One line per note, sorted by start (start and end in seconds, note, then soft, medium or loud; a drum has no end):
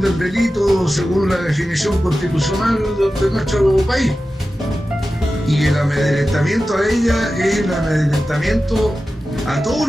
0.00 0.21 B4 medium
0.04 0.23 D2 medium
0.04 0.23 D3 soft
0.04 0.23 B3 soft
0.04 0.23 C4 soft
0.04 0.23 G4 medium
0.04 kick soft
0.04 snare soft
0.04 hi-hat pedal soft
0.24 muted upright bass stroke soft
0.24 snare soft
0.36 0.66 A2 medium
0.36 0.69 C5 medium
0.36 brush sweep soft
0.36 kick soft
0.36 snare soft
0.67 0.98 G2 medium
0.67 0.88 A4 medium
0.67 kick soft
0.67 snare soft
0.67 hi-hat pedal soft
0.85 1.94 G4 medium
0.98 1.28 F2 medium
0.98 1.45 D3 medium
0.98 1.45 A3 medium
0.98 1.45 C4 soft
0.98 1.45 F4 medium
0.98 brush sweep soft
0.98 kick soft
0.98 snare soft
1.29 1.59 A2 medium
1.29 kick soft
1.29 snare soft
1.29 hi-hat pedal soft
1.49 snare soft
1.60 1.91 G2 medium
1.60 brush sweep soft
1.60 kick soft
1.60 snare soft
1.79 1.90 E3 medium
1.79 1.91 A3 medium
1.79 1.91 B3 soft
1.79 1.91 E4 medium
1.91 2.10 D2 medium
1.91 2.12 A4 medium
1.91 kick soft
1.91 snare soft
1.91 hi-hat pedal medium
2.11 2.40 G4 medium
2.11 snare medium
2.11 ride medium
2.22 2.53 C2 medium
2.22 3.09 G3 soft
2.22 3.09 B3 soft
2.22 3.09 C4 soft
2.22 3.09 E4 medium
2.22 brush sweep soft
2.41 2.83 B4 loud
2.53 2.84 B1 medium
2.53 kick soft
2.53 snare soft
2.53 hi-hat pedal soft
2.84 3.15 A1 medium
2.84 3.03 B4 medium
2.84 brush sweep soft
2.84 kick soft
2.84 snare soft
3.02 3.16 D5 medium
3.15 3.46 B1 medium
3.15 3.36 C5 medium
3.15 kick soft
3.15 snare medium
3.15 hi-hat pedal medium
3.35 3.40 A4 medium
3.35 snare soft
3.45 3.77 C2 medium
3.45 3.64 C3 medium
3.45 3.64 G3 soft
3.45 3.65 B3 soft
3.45 3.65 E4 medium
3.45 3.52 B4 medium
3.45 brush sweep soft
3.45 kick soft
3.45 snare soft
3.66 3.95 G4 medium
3.77 4.08 D2 medium
3.77 kick soft
3.77 snare medium
3.77 hi-hat pedal soft
3.97 4.08 B4 medium
4.08 4.39 C2 medium
4.08 4.56 C5 medium
4.08 brush sweep soft
4.08 kick soft
4.08 snare soft
4.39 4.70 G2 medium
4.39 kick soft
4.39 snare medium
4.39 hi-hat pedal medium
4.59 4.70 F2 soft
4.59 4.70 D3 soft
4.59 4.70 G3 soft
4.59 4.70 A3 soft
4.59 4.70 E4 medium
4.59 4.89 D5 medium
4.59 snare soft
4.70 5.01 F2 medium
4.70 brush sweep soft
4.70 kick soft
4.70 snare soft
4.91 5.23 F5 loud
5.02 5.32 A2 medium
5.02 kick soft
5.02 snare medium
5.02 hi-hat pedal soft
5.21 5.51 D3 medium
5.21 5.51 G3 medium
5.21 5.51 A3 medium
5.21 5.51 E4 medium
5.21 5.62 E5 medium
5.21 kick medium
5.21 ride medium
5.33 5.64 E2 medium
5.33 brush sweep soft
5.52 5.63 D3 medium
5.52 5.63 G3 medium
5.52 5.64 A3 medium
5.52 5.64 B3 medium
5.65 5.95 G2 medium
5.65 5.98 C5 medium
5.65 kick soft
5.65 snare medium
5.65 hi-hat pedal medium
5.96 6.26 A2 medium
5.96 6.13 C#3 medium
5.96 6.14 G3 medium
5.96 6.14 A3 medium
5.96 6.14 F4 medium
5.96 6.25 C#5 medium
5.96 brush sweep soft
5.96 kick soft
5.96 snare soft
6.16 snare soft
6.26 6.57 G2 medium
6.26 6.44 C#3 medium
6.26 6.44 G3 soft
6.26 6.45 A3 medium
6.26 6.45 B3 medium
6.26 6.60 B4 medium
6.26 kick soft
6.26 snare medium
6.26 hi-hat pedal medium
6.58 6.88 F2 medium
6.58 6.77 A4 medium
6.58 brush sweep soft
6.58 kick soft
6.58 snare soft
6.79 7.10 G4 medium
6.89 7.19 E2 medium
6.89 kick soft
6.89 snare medium
6.89 hi-hat pedal medium
7.08 7.38 D5 loud
7.08 kick medium
7.08 ride medium
7.19 7.32 D2 medium
7.19 7.37 D3 medium
7.19 7.37 F3 medium
7.19 7.38 C4 medium
7.19 7.38 E4 medium
7.19 brush sweep soft
7.32 7.41 C2 medium
7.41 7.50 A1 medium
7.41 7.69 F5 loud
7.51 7.81 G1 medium
7.51 7.69 D3 medium
7.51 7.69 F3 medium
7.51 7.69 C4 medium
7.51 7.69 D4 medium
7.51 kick soft
7.51 snare medium
7.51 hi-hat pedal soft
7.71 8.16 E5 medium
7.71 snare soft
7.82 8.12 A1 medium
7.82 brush sweep soft
7.82 kick soft
7.82 snare soft
8.13 8.31 F1 medium
8.13 8.45 C5 medium
8.13 kick soft
8.13 snare medium
8.13 hi-hat pedal medium
8.33 snare soft
8.44 8.74 F#1 medium
8.44 9.03 C#5 medium
8.44 brush sweep soft
8.44 kick soft
8.44 snare soft
8.75 8.93 C#2 medium
8.75 8.93 C#3 medium
8.75 8.93 F#3 soft
8.75 8.93 A3 soft
8.75 8.93 E4 medium
8.75 kick soft
8.75 snare medium
8.75 hi-hat pedal soft
8.95 snare soft
9.06 9.37 B1 medium
9.06 brush sweep soft
9.06 kick soft
9.06 snare soft
9.25 9.66 C3 medium
9.25 9.66 A3 soft
9.25 9.66 B3 soft
9.25 9.66 D#4 medium
9.37 9.68 D#2 medium
9.37 kick soft
9.37 snare medium
9.37 hi-hat pedal soft
9.56 9.77 E5 loud
9.68 9.84 E2 medium
9.68 9.84 D3 medium
9.68 9.84 G3 soft
9.68 9.84 B3 medium
9.68 9.84 E4 medium
9.68 brush sweep soft
9.68 kick soft
9.68 snare soft
9.79 9.84 G#5 medium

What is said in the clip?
del delito según la definición constitucional de, nuestro país. Y el amedrentamiento a ella es el amedrentamiento a todos